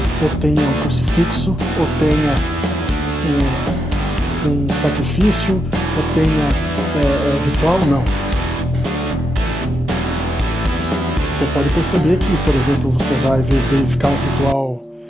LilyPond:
<<
  \new Staff \with { instrumentName = "Distorted electric guitar" } { \clef bass \time 4/4 \key d \lydian \tempo 4 = 116 <e, b, e>8 <e, b,>8 <d a d'>8 <e, b,>8 <a, e a>8 <e, b,>8 <e, b, e>4 | <a, e a>8 <e b e'>4 <d a d'>4 <e, b, e>8 <e, b,>8 <g, d g>8 | <e, b, e>8 <e, b,>8 <d a d'>8 <e, b,>8 <a, e a>8 <e, b,>8 <e, b, e>4 | <a, e a>8 <e b e'>4 <d a d'>4 <e, b, e>8 <e, b,>8 <g, d g>8 |
<e, b, e>8 <e, b,>8 <d a d'>8 <e, b,>8 <a, e a>8 <e, b,>8 <e, b, e>4 | <a, e a>8 <e b e'>4 <d a d'>4 <e, b, e>8 <e, b,>8 <g, d g>8 | <e, b, e>8 <e, b,>8 <d a d'>8 <e, b,>8 <a, e a>8 <e, b,>8 <e, b, e>4 | }
  \new Staff \with { instrumentName = "Overdriven electric guitar" } { \clef bass \time 4/4 \key d \lydian <e, b, e>8 <e, b,>8 <d a d'>8 <e, b,>8 <a, e a>8 <e, b,>8 <e, b, e>4 | <a, e a>8 <e b e'>4 <d a d'>4 <e, b, e>8 <e, b,>8 <g, d g>8 | <e, b, e>8 <e, b,>8 <d a d'>8 <e, b,>8 <a, e a>8 <e, b,>8 <e, b, e>4 | <a, e a>8 <e b e'>4 <d a d'>4 <e, b, e>8 <e, b,>8 <g, d g>8 |
<e, b, e>8 <e, b,>8 <d a d'>8 <e, b,>8 <a, e a>8 <e, b,>8 <e, b, e>4 | <a, e a>8 <e b e'>4 <d a d'>4 <e, b, e>8 <e, b,>8 <g, d g>8 | <e, b, e>8 <e, b,>8 <d a d'>8 <e, b,>8 <a, e a>8 <e, b,>8 <e, b, e>4 | }
  \new Staff \with { instrumentName = "Fingered electric bass" } { \clef bass \time 4/4 \key d \lydian e,,8 e,,8 d,8 e,,8 a,,8 e,,8 e,,4 | a,,8 e,4 d,4 e,,8 e,,8 g,,8 | e,,8 e,,8 d,8 e,,8 a,,8 e,,8 e,,4 | a,,8 e,4 d,4 e,,8 e,,8 g,,8 |
e,,8 e,,8 d,8 e,,8 a,,8 e,,8 e,,4 | a,,8 e,4 d,4 e,,8 e,,8 g,,8 | e,,8 e,,8 d,8 e,,8 a,,8 e,,8 e,,4 | }
  \new DrumStaff \with { instrumentName = "Drums" } \drummode { \time 4/4 <hh bd>8 hh8 <hh sn>8 hh8 <hh bd>8 hh8 <hh sn>8 hh8 | <hh bd>8 <hh bd>8 <hh sn>8 <hh bd>8 hh8 <hh bd>8 <hh sn>8 <hh bd>8 | <hh bd>8 hh8 <hh sn>8 hh8 <hh bd>8 hh8 <hh sn>8 hh8 | <hh bd>8 <hh bd>16 sn16 <hh sn>8 <hh bd>8 hh8 <hh bd>8 <hh sn>8 <hh bd>8 |
<hh bd>8 hh16 sn16 <hh sn>8 hh8 <hh bd>8 hh8 <hh sn>8 hh8 | <hh bd>8 <hh bd>16 sn16 <hh sn>8 <hh bd>8 hh8 <hh bd>8 <hh sn>8 <hh bd>8 | <hh bd>8 hh8 <hh sn>8 hh8 <hh bd>8 hh8 <hh sn>8 hh8 | }
>>